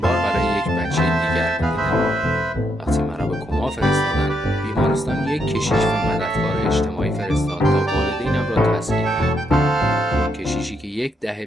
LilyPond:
<<
  \new Staff \with { instrumentName = "Bandoneon" } { \time 3/4 \key a \minor \tempo 4 = 190 << { c'''2 a''8 g''8 | a''2 f''8 e''8~ | e''2 r4 | \key d \minor r4 f''8 g''8 a''8 bes''8 |
b''4 r8 d''4 r8 | r4 g''8 a''8 bes''8 c'''8 | d'''4 r8 e''4 r8 | r4. f''16 a''16 d'''8 d'''8 |
c'''8. bes''8. a''8 g''8. r16 | r4 e''8 g''8 a''8 g''8 | f''2~ f''8 r8 | r2. | } \\ { <f'' a''>2 r4 | <c'' e''>2 <gis' b'>8 <b' c''>8~ | <b' c''>2 r4 | r2. |
<d'' g''>4. <g' b'>4. | r2. | <f'' a''>4. <a' cis''>4. | r2. |
g''8. <d'' g''>4~ <d'' g''>16 <c'' d''>4 | r4 <a' cis''>4. r8 | <a' c''>2~ <a' c''>8 r8 | r2. | } >> }
  \new Staff \with { instrumentName = "Grand piano" } { \clef bass \time 3/4 \key a \minor <f, f a c' a'>8 r8 <c, c f a c' a'>8 r8 <f, f a c' a'>8 r32 cis,32 d,32 dis,32 | <e, e a c' a'>8 r8 <e, e a c' a'>8 r8 <e, e gis b gis'>8 r32 fis,,32 g,,32 gis,,32 | <a,, a, e b c' a'>8 r8 <e,, e, e b c' a'>8 r8 <a,, a, e b c' a'>8 r8 | \key d \minor <d, d a c' f'>8 r8 <a,, a, d a c' f'>8 r8 <d, d a c' f'>8 r8 |
<g,, g, d g b g'>8 r8 <d, d g b g'>8 r8 <g,, g, d g b g'>8 r8 | <g,, g, e g bes g'>8 r8 <g,, g, e g bes g'>8 r8 <g,, g, e g bes g'>8 r32 fis,,32 g,,32 gis,,32 | <a,, a, f a d' a'>8 r8 <a,, a, f a d' a'>8 r8 <a,, a, e a cis' a'>8 r32 b,,32 c,32 cis,32 | <d, d f a d' a'>8 r8 <a,, a, f a d' a'>8 r8 <d, d f a d' a'>8 r8 |
<g,, g, d g c' g'>8 r8 <d, d g c' g'>8 r8 <g,, g, d g c' g'>8 r8 | <a,, a, f a d' a'>8 r8 <a,, a, e a cis' a'>8 r8 <e,, e, e a cis' a'>8 r8 | <d, d f c' d' a'>8 r8 <a,, a, f c' d' a'>8 r8 <d, d f c' d' a'>8 r8 | <d, c' d' f'>8 r2 r8 | }
  \new Staff \with { instrumentName = "Double bass" } { \clef bass \time 3/4 \key a \minor f,8 r8 c,8 r8 f,8 d,8 | e,8 r8 e,8 r8 e,8 g,,8 | a,,8 r8 e,,8 r8 a,,8 r8 | \key d \minor d,8 r8 a,,8 r8 d,8 r8 |
g,,8 r8 d,8 r8 g,,8 r8 | g,,8 r8 g,,8 r8 g,,8 g,,8 | a,,8 r8 a,,8 r8 a,,8 c,8 | d,8 r8 a,,8 r8 d,8 r8 |
g,,8 r8 d,8 r8 g,,8 r8 | a,,8 r8 a,,8 r8 e,,8 r8 | d,8 r8 a,,8 r8 d,8 r8 | d,8 r2 r8 | }
>>